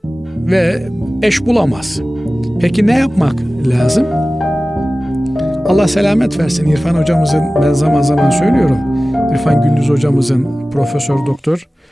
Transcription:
<<
  \new Staff \with { instrumentName = "Felt piano" } { \time 6/8 \key ees \major \tempo 4. = 64 << { r2. | r2. | ees''8 f''8 g''4. ees''8 | d''4 r4 ees''16 f''16 g''8 |
d''8 f''8 g''4. f''8 | f''4 r4 f''8 bes''8 | } \\ { r2. | r2. | g'4 ees''4. r8 | f'4. r4. |
f'4 ees''4. r8 | d''4. r4. | } >> }
  \new Staff \with { instrumentName = "Felt piano" } { \clef bass \time 6/8 \key ees \major ees,8 bes,8 g8 c,8 g,8 ees8 | d,8 bes,8 f8 ees,8 bes,8 g8 | ees,8 ees8 g8 c,8 c8 ees8 | d,8 d8 f8 ees,8 ees8 g8 |
d,8 d8 f8 c,8 c8 a8 | bes,8 d'8 f'8 d'8 bes'8 d'8 | }
>>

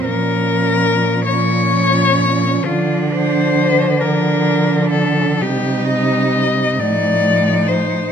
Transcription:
<<
  \new Staff \with { instrumentName = "Cello" } { \time 6/8 \key bes \minor \tempo 4. = 45 bes'4. des''4. | \key bes \major f'8 c''4 bes'4 a'8 | g'8 ees''4 d''4 c''8 | }
  \new Staff \with { instrumentName = "Cello" } { \time 6/8 \key bes \minor des'4. des'4. | \key bes \major d'4. d'4. | ees'4. ees'4. | }
  \new Staff \with { instrumentName = "Cello" } { \clef bass \time 6/8 \key bes \minor f4. f4. | \key bes \major f4. f4. | g4. f4. | }
  \new Staff \with { instrumentName = "Cello" } { \clef bass \time 6/8 \key bes \minor bes,2. | \key bes \major d2. | c4. a,4. | }
>>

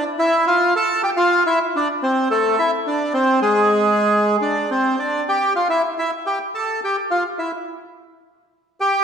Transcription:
\new Staff \with { instrumentName = "Bandoneon" } { \time 4/4 \key d \minor \tempo 4 = 106 r16 <e' e''>8 <f' f''>8 <a' a''>8 <g' g''>16 <f' f''>8 <e' e''>8 <d' d''>8 <c' c''>8 | <a a'>8 <e' e''>8 <d' d''>8 <c' c''>8 <gis gis'>4.~ <gis gis'>16 <d' d''>16~ | <d' d''>16 <c' c''>8 <d' d''>8 <g' g''>8 <f' f''>16 <e' e''>8 <e' e''>8 <g' g''>8 <a' a''>8 | <g' g''>8 <f' f''>8 <e' e''>8 r2 <g' g''>8 | }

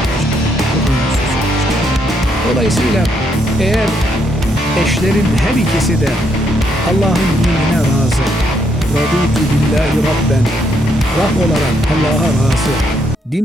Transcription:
<<
  \new Staff \with { instrumentName = "Distorted electric guitar" } { \clef bass \time 4/4 \key d \minor \tempo 4 = 109 <e, b,>16 <d, a,>16 <d, a,>16 <d, a,>16 <d, a,>16 <d, a,>16 <c g c'>8 <e, b,>16 <f, c>16 <g, d g>8 <bes, f>16 <c g c'>8 <bes, f>16 | <d, a, d>8 <d, a,>16 <d, a,>16 <f, c>16 <d, a,>16 <d, a,>16 <f, c>16 <d, a,>16 <d, a,>8 <a, e a>8 <d, a,>16 <d, a,>8 | <d, a,>16 <d a d'>8 <d, a,>16 <d, a,>16 <d, a,>16 <d, a,>16 <d, a,>16 <d, a,>16 <a, e>16 <d, a,>8 <bes, f>16 <d, a,>16 <d, a,>16 <d, a,>16 | <d, a, d>8 <d, a,>16 <d, a,>16 <f, c>16 <d, a,>16 <d, a,>16 <f, c>16 <d, a,>16 <d, a,>8 <a, e a>8 <d, a,>16 <d, a,>8 |
<d, a,>16 <d a d'>8 <d, a,>16 <d, a,>16 <d, a,>16 <d, a,>16 <d, a,>16 <d, a,>16 <a, e>16 <d, a,>8 <bes, f>16 <d, a,>16 <d, a,>16 <d, a,>16 | <d, a, d>8 <d, a,>16 <d, a,>16 <f, c>16 <d, a,>16 <d, a,>16 <f, c>16 <d, a,>16 <d, a,>8 <a, e a>8 <d, a,>16 <d, a,>8 | }
  \new Staff \with { instrumentName = "Distorted electric guitar" } { \clef bass \time 4/4 \key d \minor <e, b,>16 <d, a,>16 <d, a,>16 <d, a,>16 <d, a,>16 <d, a,>16 <c g c'>8 <e, b,>16 <f, c>16 <g, d g>8 <bes, f>16 <c g c'>8 <bes, f>16 | <d, a, d>8 <d, a,>16 <d, a,>16 <f, c>16 <d, a,>16 <d, a,>16 <f, c>16 <d, a,>16 <d, a,>8 <a, e a>8 <d, a,>16 <d, a,>8 | <d, a,>16 <d a d'>8 <d, a,>16 <d, a,>16 <d, a,>16 <d, a,>16 <d, a,>16 <d, a,>16 <a, e>16 <d, a,>8 <bes, f>16 <d, a,>16 <d, a,>16 <d, a,>16 | <d, a, d>8 <d, a,>16 <d, a,>16 <f, c>16 <d, a,>16 <d, a,>16 <f, c>16 <d, a,>16 <d, a,>8 <a, e a>8 <d, a,>16 <d, a,>8 |
<d, a,>16 <d a d'>8 <d, a,>16 <d, a,>16 <d, a,>16 <d, a,>16 <d, a,>16 <d, a,>16 <a, e>16 <d, a,>8 <bes, f>16 <d, a,>16 <d, a,>16 <d, a,>16 | <d, a, d>8 <d, a,>16 <d, a,>16 <f, c>16 <d, a,>16 <d, a,>16 <f, c>16 <d, a,>16 <d, a,>8 <a, e a>8 <d, a,>16 <d, a,>8 | }
  \new Staff \with { instrumentName = "Picked electric bass" } { \clef bass \time 4/4 \key d \minor e,,16 d,,16 d,,16 d,,16 d,,16 d,,16 c,8 e,,16 f,,16 g,,8 bes,,16 c,8 bes,,16 | d,,8 d,,16 d,,16 f,,16 d,,16 d,,16 f,,16 d,,16 d,,8 a,,8 d,,16 d,,8 | d,,16 d,8 d,,16 d,,16 d,,16 d,,16 d,,16 d,,16 a,,16 d,,8 bes,,16 d,,16 d,,16 d,,16 | d,,8 d,,16 d,,16 f,,16 d,,16 d,,16 f,,16 d,,16 d,,8 a,,8 d,,16 d,,8 |
d,,16 d,8 d,,16 d,,16 d,,16 d,,16 d,,16 d,,16 a,,16 d,,8 bes,,16 d,,16 d,,16 d,,16 | d,,8 d,,16 d,,16 f,,16 d,,16 d,,16 f,,16 d,,16 d,,8 a,,8 d,,16 d,,8 | }
  \new DrumStaff \with { instrumentName = "Drums" } \drummode { \time 4/4 <cymc bd>8 cymc8 <cymc sn>8 <cymc bd>8 <cymc bd>8 cymc8 sn16 sn16 bd16 sn16 | <hho bd>4 <hho sn>8 bd8 hho8. bd16 <hho sn>16 bd8. | <hho bd>4 <hho sn>8. bd16 hho4 <hho sn>4 | <hho bd>4 <hho sn>8 bd8 hho8. bd16 <hho sn>16 bd8. |
<hho bd>4 <hho sn>8. bd16 hho4 <hho sn>4 | <hho bd>4 <hho sn>8 bd8 hho8. bd16 <hho sn>16 bd8. | }
>>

